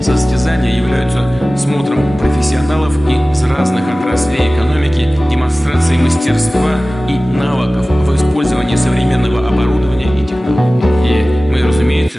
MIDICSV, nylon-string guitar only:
0, 0, Header, 1, 2, 480
1, 0, Start_track
1, 0, Key_signature, 2, "major"
1, 0, Tempo, 538117
1, 62, Time_signature, 4, 2, 24, 8
1, 10779, End_track
2, 0, Start_track
2, 0, Title_t, "Nylon-string guitar"
2, 0, Program_c, 0, 24
2, 47, Note_on_c, 0, 47, 71
2, 57, Note_on_c, 0, 54, 85
2, 57, Note_on_c, 0, 57, 89
2, 66, Note_on_c, 0, 62, 88
2, 73, Note_on_c, 0, 66, 86
2, 763, Note_off_c, 0, 54, 0
2, 767, Note_on_c, 0, 54, 61
2, 776, Note_off_c, 0, 47, 0
2, 777, Note_off_c, 0, 57, 0
2, 780, Note_on_c, 0, 57, 56
2, 781, Note_off_c, 0, 62, 0
2, 784, Note_on_c, 0, 62, 58
2, 790, Note_off_c, 0, 66, 0
2, 794, Note_on_c, 0, 66, 65
2, 1245, Note_off_c, 0, 54, 0
2, 1249, Note_on_c, 0, 54, 52
2, 1254, Note_off_c, 0, 57, 0
2, 1258, Note_on_c, 0, 57, 59
2, 1265, Note_off_c, 0, 62, 0
2, 1269, Note_on_c, 0, 62, 59
2, 1271, Note_off_c, 0, 66, 0
2, 1274, Note_on_c, 0, 66, 65
2, 1487, Note_off_c, 0, 54, 0
2, 1497, Note_on_c, 0, 54, 60
2, 1498, Note_off_c, 0, 57, 0
2, 1507, Note_off_c, 0, 62, 0
2, 1509, Note_on_c, 0, 57, 58
2, 1510, Note_off_c, 0, 66, 0
2, 1517, Note_on_c, 0, 62, 66
2, 1523, Note_on_c, 0, 66, 60
2, 1632, Note_off_c, 0, 66, 0
2, 1643, Note_on_c, 0, 66, 42
2, 1645, Note_off_c, 0, 54, 0
2, 1645, Note_off_c, 0, 62, 0
2, 1651, Note_off_c, 0, 57, 0
2, 1655, Note_on_c, 0, 62, 49
2, 1670, Note_on_c, 0, 57, 39
2, 1728, Note_off_c, 0, 57, 0
2, 1732, Note_on_c, 0, 54, 47
2, 1735, Note_off_c, 0, 62, 0
2, 1739, Note_on_c, 0, 57, 59
2, 1742, Note_off_c, 0, 66, 0
2, 1746, Note_on_c, 0, 62, 59
2, 1754, Note_on_c, 0, 66, 59
2, 1976, Note_off_c, 0, 62, 0
2, 1976, Note_on_c, 0, 50, 74
2, 1977, Note_off_c, 0, 54, 0
2, 1981, Note_on_c, 0, 52, 78
2, 1982, Note_off_c, 0, 57, 0
2, 1983, Note_off_c, 0, 66, 0
2, 1987, Note_on_c, 0, 62, 93
2, 1990, Note_on_c, 0, 59, 87
2, 1994, Note_on_c, 0, 66, 88
2, 2693, Note_off_c, 0, 52, 0
2, 2704, Note_on_c, 0, 52, 48
2, 2714, Note_off_c, 0, 59, 0
2, 2717, Note_on_c, 0, 59, 58
2, 2720, Note_off_c, 0, 62, 0
2, 2724, Note_on_c, 0, 62, 61
2, 2730, Note_off_c, 0, 66, 0
2, 2731, Note_off_c, 0, 50, 0
2, 2734, Note_on_c, 0, 66, 74
2, 3167, Note_off_c, 0, 52, 0
2, 3178, Note_on_c, 0, 52, 54
2, 3181, Note_off_c, 0, 59, 0
2, 3184, Note_on_c, 0, 59, 62
2, 3190, Note_off_c, 0, 62, 0
2, 3193, Note_on_c, 0, 62, 63
2, 3202, Note_off_c, 0, 66, 0
2, 3206, Note_on_c, 0, 66, 70
2, 3407, Note_off_c, 0, 52, 0
2, 3418, Note_on_c, 0, 52, 57
2, 3420, Note_off_c, 0, 59, 0
2, 3431, Note_off_c, 0, 62, 0
2, 3431, Note_on_c, 0, 59, 59
2, 3434, Note_off_c, 0, 66, 0
2, 3441, Note_on_c, 0, 62, 56
2, 3445, Note_on_c, 0, 66, 67
2, 3558, Note_off_c, 0, 66, 0
2, 3567, Note_off_c, 0, 52, 0
2, 3569, Note_on_c, 0, 66, 56
2, 3574, Note_off_c, 0, 59, 0
2, 3574, Note_off_c, 0, 62, 0
2, 3584, Note_on_c, 0, 62, 44
2, 3593, Note_on_c, 0, 59, 45
2, 3651, Note_off_c, 0, 59, 0
2, 3651, Note_on_c, 0, 52, 59
2, 3659, Note_off_c, 0, 62, 0
2, 3662, Note_on_c, 0, 59, 58
2, 3667, Note_off_c, 0, 66, 0
2, 3670, Note_on_c, 0, 62, 57
2, 3678, Note_on_c, 0, 66, 67
2, 3893, Note_off_c, 0, 52, 0
2, 3894, Note_off_c, 0, 59, 0
2, 3896, Note_on_c, 0, 50, 83
2, 3900, Note_off_c, 0, 62, 0
2, 3904, Note_on_c, 0, 52, 84
2, 3904, Note_on_c, 0, 59, 85
2, 3905, Note_off_c, 0, 66, 0
2, 3910, Note_on_c, 0, 62, 83
2, 3915, Note_on_c, 0, 66, 88
2, 4601, Note_off_c, 0, 52, 0
2, 4611, Note_on_c, 0, 52, 56
2, 4621, Note_off_c, 0, 59, 0
2, 4625, Note_on_c, 0, 59, 59
2, 4632, Note_off_c, 0, 62, 0
2, 4635, Note_on_c, 0, 62, 61
2, 4638, Note_off_c, 0, 50, 0
2, 4638, Note_off_c, 0, 66, 0
2, 4644, Note_on_c, 0, 66, 65
2, 5084, Note_off_c, 0, 52, 0
2, 5095, Note_on_c, 0, 52, 57
2, 5103, Note_off_c, 0, 59, 0
2, 5106, Note_on_c, 0, 59, 60
2, 5115, Note_off_c, 0, 62, 0
2, 5119, Note_on_c, 0, 62, 67
2, 5121, Note_off_c, 0, 66, 0
2, 5125, Note_on_c, 0, 66, 69
2, 5323, Note_off_c, 0, 52, 0
2, 5333, Note_on_c, 0, 52, 65
2, 5336, Note_off_c, 0, 59, 0
2, 5345, Note_off_c, 0, 62, 0
2, 5347, Note_on_c, 0, 59, 63
2, 5352, Note_off_c, 0, 66, 0
2, 5356, Note_on_c, 0, 62, 71
2, 5362, Note_on_c, 0, 66, 64
2, 5480, Note_off_c, 0, 66, 0
2, 5487, Note_off_c, 0, 52, 0
2, 5490, Note_on_c, 0, 66, 57
2, 5494, Note_off_c, 0, 59, 0
2, 5495, Note_off_c, 0, 62, 0
2, 5505, Note_on_c, 0, 62, 43
2, 5520, Note_on_c, 0, 59, 38
2, 5584, Note_off_c, 0, 59, 0
2, 5586, Note_on_c, 0, 52, 55
2, 5589, Note_off_c, 0, 66, 0
2, 5592, Note_off_c, 0, 62, 0
2, 5595, Note_on_c, 0, 59, 57
2, 5603, Note_on_c, 0, 62, 61
2, 5611, Note_on_c, 0, 66, 57
2, 5826, Note_on_c, 0, 47, 72
2, 5829, Note_off_c, 0, 52, 0
2, 5830, Note_off_c, 0, 59, 0
2, 5830, Note_off_c, 0, 62, 0
2, 5833, Note_off_c, 0, 66, 0
2, 5833, Note_on_c, 0, 54, 86
2, 5834, Note_on_c, 0, 57, 80
2, 5841, Note_on_c, 0, 62, 87
2, 5844, Note_on_c, 0, 66, 83
2, 6539, Note_off_c, 0, 54, 0
2, 6543, Note_on_c, 0, 54, 57
2, 6550, Note_off_c, 0, 47, 0
2, 6550, Note_off_c, 0, 57, 0
2, 6553, Note_on_c, 0, 57, 59
2, 6557, Note_off_c, 0, 62, 0
2, 6560, Note_on_c, 0, 62, 64
2, 6567, Note_off_c, 0, 66, 0
2, 6571, Note_on_c, 0, 66, 69
2, 7026, Note_off_c, 0, 54, 0
2, 7029, Note_on_c, 0, 54, 63
2, 7036, Note_off_c, 0, 57, 0
2, 7039, Note_on_c, 0, 57, 67
2, 7044, Note_off_c, 0, 62, 0
2, 7047, Note_on_c, 0, 62, 62
2, 7050, Note_off_c, 0, 66, 0
2, 7054, Note_on_c, 0, 66, 63
2, 7271, Note_off_c, 0, 54, 0
2, 7276, Note_off_c, 0, 57, 0
2, 7280, Note_off_c, 0, 62, 0
2, 7280, Note_on_c, 0, 54, 61
2, 7283, Note_off_c, 0, 66, 0
2, 7291, Note_on_c, 0, 57, 68
2, 7299, Note_on_c, 0, 62, 64
2, 7308, Note_on_c, 0, 66, 60
2, 7406, Note_off_c, 0, 66, 0
2, 7417, Note_on_c, 0, 66, 50
2, 7420, Note_off_c, 0, 54, 0
2, 7425, Note_off_c, 0, 62, 0
2, 7426, Note_off_c, 0, 57, 0
2, 7435, Note_on_c, 0, 62, 50
2, 7448, Note_on_c, 0, 57, 41
2, 7512, Note_on_c, 0, 54, 58
2, 7513, Note_off_c, 0, 66, 0
2, 7517, Note_off_c, 0, 57, 0
2, 7522, Note_off_c, 0, 62, 0
2, 7528, Note_on_c, 0, 57, 51
2, 7536, Note_on_c, 0, 62, 59
2, 7541, Note_on_c, 0, 66, 68
2, 7745, Note_off_c, 0, 54, 0
2, 7748, Note_on_c, 0, 47, 82
2, 7749, Note_off_c, 0, 57, 0
2, 7755, Note_on_c, 0, 54, 85
2, 7758, Note_off_c, 0, 62, 0
2, 7758, Note_off_c, 0, 66, 0
2, 7760, Note_on_c, 0, 57, 72
2, 7768, Note_on_c, 0, 62, 82
2, 7769, Note_on_c, 0, 66, 89
2, 8463, Note_off_c, 0, 54, 0
2, 8466, Note_on_c, 0, 54, 62
2, 8468, Note_off_c, 0, 47, 0
2, 8471, Note_off_c, 0, 57, 0
2, 8475, Note_on_c, 0, 57, 59
2, 8480, Note_off_c, 0, 62, 0
2, 8484, Note_on_c, 0, 62, 58
2, 8488, Note_off_c, 0, 66, 0
2, 8492, Note_on_c, 0, 66, 60
2, 8942, Note_off_c, 0, 54, 0
2, 8945, Note_on_c, 0, 54, 60
2, 8952, Note_off_c, 0, 57, 0
2, 8956, Note_on_c, 0, 57, 62
2, 8958, Note_off_c, 0, 62, 0
2, 8961, Note_on_c, 0, 62, 58
2, 8968, Note_off_c, 0, 66, 0
2, 8972, Note_on_c, 0, 66, 67
2, 9162, Note_off_c, 0, 54, 0
2, 9172, Note_on_c, 0, 54, 57
2, 9175, Note_off_c, 0, 57, 0
2, 9181, Note_off_c, 0, 62, 0
2, 9186, Note_on_c, 0, 57, 57
2, 9191, Note_on_c, 0, 62, 67
2, 9195, Note_off_c, 0, 66, 0
2, 9206, Note_on_c, 0, 66, 63
2, 9298, Note_off_c, 0, 66, 0
2, 9309, Note_on_c, 0, 66, 53
2, 9317, Note_off_c, 0, 62, 0
2, 9323, Note_off_c, 0, 54, 0
2, 9325, Note_off_c, 0, 57, 0
2, 9327, Note_on_c, 0, 62, 46
2, 9335, Note_on_c, 0, 57, 38
2, 9405, Note_off_c, 0, 57, 0
2, 9408, Note_on_c, 0, 54, 63
2, 9413, Note_off_c, 0, 62, 0
2, 9415, Note_off_c, 0, 66, 0
2, 9415, Note_on_c, 0, 57, 52
2, 9424, Note_on_c, 0, 62, 57
2, 9431, Note_on_c, 0, 66, 70
2, 9639, Note_off_c, 0, 54, 0
2, 9643, Note_on_c, 0, 50, 91
2, 9646, Note_off_c, 0, 66, 0
2, 9650, Note_on_c, 0, 54, 81
2, 9653, Note_off_c, 0, 57, 0
2, 9653, Note_off_c, 0, 62, 0
2, 9656, Note_on_c, 0, 66, 94
2, 9657, Note_on_c, 0, 59, 86
2, 9662, Note_on_c, 0, 69, 84
2, 9865, Note_off_c, 0, 54, 0
2, 9875, Note_on_c, 0, 54, 59
2, 9876, Note_off_c, 0, 59, 0
2, 9883, Note_off_c, 0, 66, 0
2, 9887, Note_on_c, 0, 59, 64
2, 9891, Note_off_c, 0, 69, 0
2, 9893, Note_off_c, 0, 50, 0
2, 9894, Note_on_c, 0, 66, 66
2, 9901, Note_on_c, 0, 69, 76
2, 10024, Note_off_c, 0, 69, 0
2, 10033, Note_off_c, 0, 54, 0
2, 10034, Note_on_c, 0, 69, 46
2, 10038, Note_off_c, 0, 59, 0
2, 10039, Note_off_c, 0, 66, 0
2, 10050, Note_on_c, 0, 66, 50
2, 10060, Note_on_c, 0, 59, 43
2, 10358, Note_on_c, 0, 54, 59
2, 10361, Note_off_c, 0, 59, 0
2, 10368, Note_off_c, 0, 66, 0
2, 10372, Note_on_c, 0, 59, 65
2, 10375, Note_off_c, 0, 69, 0
2, 10379, Note_on_c, 0, 66, 63
2, 10386, Note_on_c, 0, 69, 75
2, 10779, Note_off_c, 0, 54, 0
2, 10779, Note_off_c, 0, 59, 0
2, 10779, Note_off_c, 0, 66, 0
2, 10779, Note_off_c, 0, 69, 0
2, 10779, End_track
0, 0, End_of_file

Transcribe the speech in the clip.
состязания являются смотром профессионалов из разных отраслей экономики, демонстрацией мастерства и навыков в использовании современного оборудования и технологий. И мы, разумеется,